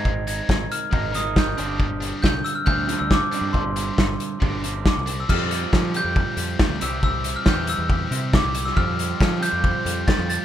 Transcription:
<<
  \new Staff \with { instrumentName = "Glockenspiel" } { \time 4/4 \key f \lydian \tempo 4 = 138 aes'''8 aes'''4 f'''4 ees'''8 g'''8. r16 | r4 g'''8 e'''16 f'''16 g'''8. e'''16 d'''4 | c'''2. d'''8. e'''16 | f'''4. g'''2 e'''8 |
e'''8. f'''16 g'''8 e'''4. d'''8. e'''16 | f'''4. g'''4. a'''8 a'''8 | }
  \new Staff \with { instrumentName = "Analog synth pad" } { \time 4/4 \key f \lydian r1 | r1 | r1 | r1 |
r1 | <f' g' c'' g''>1 | }
  \new Staff \with { instrumentName = "Clean electric guitar" } { \time 4/4 \key f \lydian <aes c' ees' bes'>2 <aes c' ees' bes'>8 <aes c' ees' bes'>4 <g, d g c' d' g'>8~ | <g, d g c' d' g'>2 <g, d g c' d' g'>8 <g, d g c' d' g'>4 <g, d g c' d' g'>8~ | <g, d g c' d' g'>2 <g, d g c' d' g'>8 <g, d g c' d' g'>4 r8 | <f g c' g'>4. <f g c' g'>2 <c e g c' g'>8~ |
<c e g c' g'>4 <c e g c' g'>2~ <c e g c' g'>8 r8 | <f g c' g'>4. <f g c' g'>2~ <f g c' g'>8 | }
  \new Staff \with { instrumentName = "Distorted electric guitar" } { \time 4/4 \key f \lydian <aes c' ees'>8 <aes c' ees'>8 r4 <aes c' ees'>8 r4 <g c' d'>8 | r8 <g c' d'>8 r4 <g c' d'>8 r4 <g c' d'>8 | r8 <g c' d'>8 r4 <g c' d'>8 r4 <g c' d'>8 | <f c' f' g'>2~ <f c' f' g'>8 <f c' f' g'>8 <f c' f' g'>8 <g c' e' g'>8~ |
<g c' e' g'>2 <g c' e' g'>8 <g c' e' g'>4 r8 | <f c' f' g'>2~ <f c' f' g'>8 <f c' f' g'>8 <f c' f' g'>4 | }
  \new Staff \with { instrumentName = "Fingered electric bass" } { \clef bass \time 4/4 \key f \lydian aes,,4 aes,,8 r8 aes,,4~ aes,,16 aes,,16 g,,8~ | g,,4 c,8 r8 d,8. d,8 r8 g,16 | g,,4 g,,8 r8 g,,4~ g,,16 c,8. | f,4 f8. f,8 r16 f,8 r16 d,16 c,8~ |
c,4 e,8. e,8. c8. c,8. | f,4 f8. f,8 r16 f,8 r16 f,8 r16 | }
  \new DrumStaff \with { instrumentName = "Drums" } \drummode { \time 4/4 bd8 hh8 <bd sn>8 hh8 bd8 <hh sn>8 <bd sn>8 hh8 | bd8 hh8 <bd sn>8 hh8 bd8 <hh sn>8 <bd sn>8 hh8 | bd8 hh8 <bd sn>8 hh8 bd8 hh8 <bd sn>8 hh8 | <cymc bd>8 hh8 <bd sn>8 hh8 bd8 hh8 <bd sn>8 hh8 |
bd8 hh8 <bd sn>8 hh8 bd8 hh8 <bd sn>8 hh16 sn16 | bd8 hh8 <bd sn>8 hh8 bd8 hh8 <bd sn>8 hh8 | }
>>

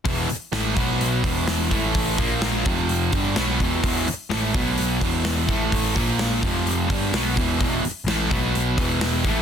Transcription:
<<
  \new Staff \with { instrumentName = "Distorted electric guitar" } { \clef bass \time 4/4 \key e \minor \tempo 4 = 127 <e, b, e>8 r8 <a, e a>8 <b, fis b>4 <e, b, e>4 <a, e a>8~ | <a, e a>8 <ais, eis ais>4 <f, c f>4 <g, d g>8 <b, fis b>8 <e, b, e>8 | <e, b, e>8 r8 <a, e a>8 <b, fis b>4 <e, b, e>4 <a, e a>8~ | <a, e a>8 <ais, eis ais>4 <f, c f>4 <g, d g>8 <b, fis b>8 <e, b, e>8 |
<e, b, e>8 r8 <a, e a>8 <b, fis b>4 <e, b, e>4 <a, e a>8 | }
  \new Staff \with { instrumentName = "Distorted electric guitar" } { \clef bass \time 4/4 \key e \minor <e, b, e>8 r8 <a, e a>8 <b, fis b>4 <e, b, e>4 <a, e a>8~ | <a, e a>8 <ais, eis ais>4 <f, c f>4 <g, d g>8 <b, fis b>8 <e, b, e>8 | <e, b, e>8 r8 <a, e a>8 <b, fis b>4 <e, b, e>4 <a, e a>8~ | <a, e a>8 <ais, eis ais>4 <f, c f>4 <g, d g>8 <b, fis b>8 <e, b, e>8 |
<e, b, e>8 r8 <a, e a>8 <b, fis b>4 <e, b, e>4 <a, e a>8 | }
  \new Staff \with { instrumentName = "Picked electric bass" } { \clef bass \time 4/4 \key e \minor e,,8 r8 a,,8 b,,4 e,,4 a,,8~ | a,,8 ais,,4 f,,4 g,,8 b,,8 e,,8 | e,,8 r8 a,,8 b,,4 e,,4 a,,8~ | a,,8 ais,,4 f,,4 g,,8 b,,8 e,,8 |
e,,8 r8 a,,8 b,,4 e,,4 a,,8 | }
  \new DrumStaff \with { instrumentName = "Drums" } \drummode { \time 4/4 <hho bd>8 hho8 <hho sn>8 <hho bd>8 hho8 <hho bd>8 <hho sn>8 <hho bd>8 | <hho bd>8 <hho bd>8 <hho sn>8 <hho bd>8 hho8 <hho bd>8 <hho sn>8 <hho bd>8 | <hho bd>8 hho8 <hho sn>8 <hho bd>8 hho8 <hho bd>8 <hho sn>8 <hho bd>8 | <hho bd>8 <hho bd>8 <hho sn>8 <hho bd>8 hho8 <hho bd>8 <hho sn>8 <hho bd>8 |
<hho bd>8 hho8 <hho sn>8 <hho bd>8 hho8 <hho bd>8 <hho sn>8 <hho bd>8 | }
>>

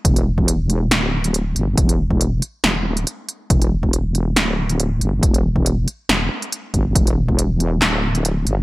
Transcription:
<<
  \new Staff \with { instrumentName = "Wobble bass" } { \clef bass \time 4/4 \key e \minor \tempo 4 = 139 e,,2 d,,4. g,,8 | e,,4. r8 e,,8 d,,8 r4 | e,,2 d,,4. g,,8 | e,,4. r8 e,,8 r4 g,,8 |
e,,2 d,,4. g,,8 | }
  \new DrumStaff \with { instrumentName = "Drums" } \drummode { \time 4/4 <hh bd>16 hh8 bd16 hh8 hh8 <hh sn>8. hh16 hh8 hh8 | <hh bd>16 hh8 bd16 hh8 hh8 <hh sn>8. hh16 hh8 hh8 | <hh bd>16 hh8 bd16 hh8 hh8 <hh sn>8. hh16 hh8 hh8 | <hh bd>16 hh8 bd16 hh8 hh8 <hh sn>8. hh16 hh8 <hh bd>8 |
<hh bd>16 hh8 bd16 hh8 hh8 <hc hh sn>8. hh16 hh8 hh8 | }
>>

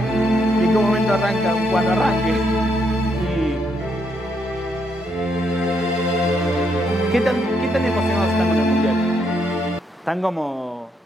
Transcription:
<<
  \new Staff \with { instrumentName = "Violin section" } { \time 4/4 \key f \major \tempo 4 = 48 a''2~ a''8 d''8 e''4 | f''4. g''8 a''4. f''8 | }
  \new Staff \with { instrumentName = "Violin section" } { \time 4/4 \key f \major a'2.~ a'8 r8 | c''2 a'4 f'8 a'8 | }
  \new Staff \with { instrumentName = "Viola section" } { \time 4/4 \key f \major << { f'4 e'4. f'8 g'4 | a'4 a'4 f'2 | } \\ { c'4 r2. | c'4 d'8 c'4. c'8 d'8 | } >> }
  \new Staff \with { instrumentName = "Cello section" } { \clef bass \time 4/4 \key f \major a2~ a8 d8 e4 | f4. g8 a4. f8 | }
  \new Staff \with { instrumentName = "Double bass section" } { \clef bass \time 4/4 \key f \major c,1 | f,1 | }
>>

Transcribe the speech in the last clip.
¿Y en qué momento arranca? Cuando arranque. ¿Y qué tan, qué tan emocionados están con el Mundial? Están como,